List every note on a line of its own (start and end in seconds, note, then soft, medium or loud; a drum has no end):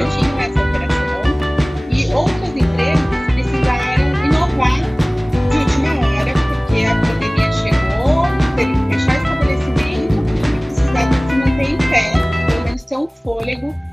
0.00 0.44 G1 medium
0.00 0.21 G2 medium
0.00 0.22 D3 medium
0.00 0.19 G3 medium
0.00 0.20 B3 medium
0.00 0.22 D4 medium
0.00 0.22 G4 medium
0.05 0.40 G4 medium
0.05 snare soft
0.20 0.38 G3 soft
0.20 0.38 B3 medium
0.20 0.37 D4 medium
0.20 0.36 G4 medium
0.20 kick medium
0.20 snare loud
0.20 hi-hat pedal medium
0.37 0.74 G3 soft
0.37 0.73 B3 soft
0.37 0.72 D4 medium
0.37 0.71 G4 medium
0.37 0.44 A4 medium
0.37 snare soft
0.56 1.12 D2 medium
0.56 0.89 B4 medium
0.56 kick medium
0.56 snare soft
0.72 0.88 G3 soft
0.72 0.89 B3 soft
0.72 0.90 D4 soft
0.72 0.90 G4 soft
0.72 snare soft
0.89 1.23 G3 medium
0.89 1.23 B3 medium
0.89 1.23 D4 medium
0.89 1.25 G4 medium
0.89 1.25 B4 medium
0.89 kick medium
0.89 snare loud
0.89 hi-hat pedal medium
1.07 snare soft
1.23 1.80 D2 medium
1.23 1.55 D3 medium
1.23 1.57 A3 medium
1.23 1.57 D4 medium
1.23 1.58 F#4 medium
1.23 1.30 D5 medium
1.23 kick medium
1.23 snare soft
1.41 1.73 D5 medium
1.41 snare soft
1.57 1.74 D3 soft
1.57 1.75 A3 medium
1.57 1.74 D4 medium
1.57 1.73 F#4 medium
1.57 kick medium
1.57 snare loud
1.57 hi-hat pedal medium
1.74 2.10 A3 soft
1.74 2.09 D4 soft
1.74 2.07 F#4 medium
1.74 snare soft
1.92 2.48 A1 medium
1.92 kick loud
1.92 snare soft
2.08 2.25 A3 soft
2.08 2.26 D4 soft
2.08 2.26 F#4 medium
2.08 snare soft
2.25 2.60 D3 medium
2.25 2.61 A3 medium
2.25 2.61 D4 medium
2.25 2.61 F#4 medium
2.25 kick medium
2.25 snare loud
2.25 hi-hat pedal medium
2.43 snare soft
2.60 2.94 E2 medium
2.60 3.17 E2 medium
2.60 2.94 B2 medium
2.60 2.92 E3 medium
2.60 2.93 G3 medium
2.60 2.94 B3 medium
2.60 2.95 G4 medium
2.60 kick loud
2.60 snare soft
2.78 3.13 G4 medium
2.78 snare soft
2.93 3.11 E3 soft
2.93 3.11 G3 medium
2.93 3.11 B3 medium
2.93 3.09 G4 medium
2.93 kick medium
2.93 snare loud
2.93 hi-hat pedal medium
3.10 3.46 E3 soft
3.10 3.46 G3 soft
3.10 3.45 B3 soft
3.10 3.43 G4 medium
3.10 3.29 A4 medium
3.10 snare soft
3.28 3.85 B1 medium
3.28 3.55 B4 loud
3.28 kick loud
3.28 snare soft
3.44 3.61 E3 soft
3.44 3.62 G3 soft
3.44 3.62 B3 soft
3.44 3.62 G4 soft
3.44 snare soft
3.54 3.80 G4 medium
3.54 snare soft
3.62 3.96 E3 soft
3.62 3.96 G3 soft
3.62 3.97 B3 medium
3.62 3.98 G4 medium
3.62 kick medium
3.62 snare loud
3.62 hi-hat pedal medium
3.80 3.97 A4 medium
3.80 snare soft
3.96 4.25 D2 medium
3.96 4.28 D3 medium
3.96 4.29 A3 medium
3.96 4.31 D4 medium
3.96 4.31 F#4 medium
3.96 4.13 B4 medium
3.96 kick medium
3.96 snare soft
4.14 5.12 A4 medium
4.14 snare soft
4.29 4.60 C2 medium
4.29 4.47 D3 soft
4.29 4.48 A3 soft
4.29 4.48 D4 medium
4.29 4.46 F#4 medium
4.29 kick medium
4.29 snare medium
4.29 hi-hat pedal medium
4.47 4.83 A3 soft
4.47 4.82 D4 soft
4.47 4.80 F#4 soft
4.47 snare soft
4.65 4.94 B1 medium
4.65 kick medium
4.65 snare soft
4.81 4.98 A3 soft
4.81 4.99 D4 soft
4.81 4.99 F#4 soft
4.81 snare soft
4.97 5.28 A1 medium
4.97 5.31 D3 medium
4.97 5.33 A3 medium
4.97 5.33 D4 medium
4.97 5.34 F#4 medium
4.97 kick medium
4.97 snare medium
4.97 hi-hat pedal medium
5.16 snare soft
5.32 5.61 G1 medium
5.32 5.67 G2 medium
5.32 5.67 D3 medium
5.32 5.65 G3 medium
5.32 5.66 B3 medium
5.32 5.67 D4 medium
5.32 5.68 G4 medium
5.32 kick medium
5.32 snare soft
5.50 5.86 A4 medium
5.50 snare soft
5.66 5.96 D2 medium
5.66 5.84 G3 medium
5.66 5.84 B3 medium
5.66 5.84 D4 medium
5.66 5.82 G4 soft
5.66 kick medium
5.66 snare loud
5.66 hi-hat pedal medium
5.83 6.19 G3 soft
5.83 6.19 B3 soft
5.83 6.17 D4 soft
5.83 6.16 G4 medium
5.83 5.91 B4 medium
5.83 snare soft
6.01 6.30 C2 medium
6.01 6.35 D5 medium
6.01 kick loud
6.01 snare soft
6.17 6.33 G3 soft
6.17 6.34 B3 soft
6.17 6.35 D4 soft
6.17 6.35 G4 soft
6.17 snare soft
6.27 snare soft
6.34 6.64 B1 medium
6.34 6.68 G3 soft
6.34 6.69 B3 medium
6.34 6.70 D4 soft
6.34 6.70 G4 medium
6.34 6.67 D5 medium
6.34 kick medium
6.34 snare loud
6.34 hi-hat pedal medium
6.52 snare soft
6.68 7.25 A1 medium
6.68 7.03 A2 medium
6.68 7.01 E3 medium
6.68 7.02 A3 medium
6.68 7.03 C#4 medium
6.68 7.04 E4 medium
6.68 kick medium
6.68 snare soft
6.86 7.18 B4 medium
6.86 snare soft
7.02 7.20 E3 soft
7.02 7.20 A3 medium
7.02 7.19 C#4 medium
7.02 7.18 E4 soft
7.02 kick medium
7.02 snare loud
7.02 hi-hat pedal medium
7.19 7.55 A3 soft
7.19 7.54 C#4 soft
7.19 7.52 E4 soft
7.19 7.37 C#5 medium
7.19 snare soft
7.37 7.66 A1 medium
7.37 7.69 E5 loud
7.37 kick loud
7.37 snare soft
7.53 7.70 A3 soft
7.53 7.71 C#4 soft
7.53 7.71 E4 medium
7.53 snare soft
7.70 8.00 B1 medium
7.70 8.04 E3 medium
7.70 8.05 A3 medium
7.70 8.06 C#4 medium
7.70 8.06 E4 medium
7.70 8.04 E5 medium
7.70 kick medium
7.70 snare loud
7.70 hi-hat pedal medium
7.89 snare soft
8.04 8.62 C2 medium
8.04 8.39 C3 medium
8.04 8.38 E3 medium
8.04 8.39 G3 medium
8.04 8.40 C4 medium
8.04 8.40 E4 medium
8.04 kick medium
8.04 snare soft
8.23 8.57 G4 medium
8.23 snare soft
8.39 8.56 E3 soft
8.39 8.57 G3 medium
8.39 8.57 C4 medium
8.39 8.55 E4 medium
8.39 kick medium
8.39 snare loud
8.39 hi-hat pedal medium
8.56 8.92 G3 soft
8.56 8.91 C4 soft
8.56 8.89 E4 soft
8.56 8.92 A4 medium
8.56 snare soft
8.74 9.30 G2 medium
8.74 kick medium
8.74 snare soft
8.90 9.07 G3 soft
8.90 9.08 C4 soft
8.90 9.08 E4 soft
8.90 9.08 B4 medium
8.90 snare soft
9.07 9.40 E3 soft
9.07 9.41 G3 medium
9.07 9.42 C4 medium
9.07 9.43 E4 medium
9.07 9.24 C5 medium
9.07 kick medium
9.07 snare medium
9.07 hi-hat pedal medium
9.25 9.42 E5 medium
9.25 snare soft
9.41 9.98 D2 medium
9.41 9.74 D3 medium
9.41 9.74 A3 medium
9.41 9.76 D4 medium
9.41 9.76 F#4 medium
9.41 10.44 D5 medium
9.41 kick medium
9.41 snare soft
9.59 snare soft
9.75 9.92 D3 soft
9.75 9.93 A3 medium
9.75 9.92 D4 medium
9.75 9.90 F#4 medium
9.75 kick medium
9.75 snare loud
9.75 hi-hat pedal medium
9.91 10.27 A3 soft
9.91 10.26 D4 soft
9.91 10.24 F#4 medium
9.91 snare soft
10.10 10.66 A1 medium
10.10 kick medium
10.10 snare soft
10.25 10.42 A3 soft
10.25 10.44 D4 medium
10.25 10.43 F#4 medium
10.25 snare soft
10.35 snare soft
10.42 10.77 D3 medium
10.42 10.77 A3 medium
10.42 10.77 D4 medium
10.42 10.78 F#4 medium
10.42 kick medium
10.42 snare loud
10.42 hi-hat pedal medium
10.61 snare soft
10.77 11.34 C2 medium
10.77 11.11 C3 medium
10.77 11.10 E3 medium
10.77 11.11 G3 medium
10.77 11.12 C4 medium
10.77 11.14 E4 medium
10.77 kick medium
10.77 snare soft
10.88 10.95 G4 medium
10.94 11.27 A4 medium
10.94 snare soft
11.11 11.28 E3 soft
11.11 11.29 G3 soft
11.11 11.28 C4 soft
11.11 11.27 E4 medium
11.11 kick medium
11.11 snare loud
11.11 hi-hat pedal medium
11.28 11.64 G3 soft
11.28 11.63 C4 soft
11.28 11.62 E4 soft
11.28 11.47 B4 medium
11.28 snare soft
11.45 12.02 G1 medium
11.45 11.80 C5 medium
11.45 kick loud
11.45 snare soft
11.62 11.79 G3 soft
11.62 11.80 C4 soft
11.62 11.80 E4 soft
11.62 snare soft
11.79 12.15 E3 soft
11.79 12.14 G3 medium
11.79 12.15 C4 soft
11.79 12.16 E4 medium
11.79 12.15 C5 medium
11.79 kick medium
11.79 snare loud
11.79 hi-hat pedal medium
11.97 snare soft
12.14 12.48 E2 medium
12.14 12.70 E2 medium
12.14 12.48 B2 medium
12.14 12.47 E3 medium
12.14 12.48 G3 medium
12.14 12.49 B3 medium
12.14 12.50 E4 medium
12.14 12.31 E5 loud
12.14 kick loud
12.14 snare soft
12.31 12.64 E5 medium
12.31 snare soft
12.48 12.65 E3 medium
12.48 12.66 G3 medium
12.48 12.65 B3 medium
12.48 12.64 E4 medium
12.48 kick medium
12.48 snare loud
12.48 hi-hat pedal medium
12.65 12.75 E3 soft
12.65 12.75 G3 soft
12.65 12.75 B3 medium
12.65 12.75 E4 soft
12.65 snare soft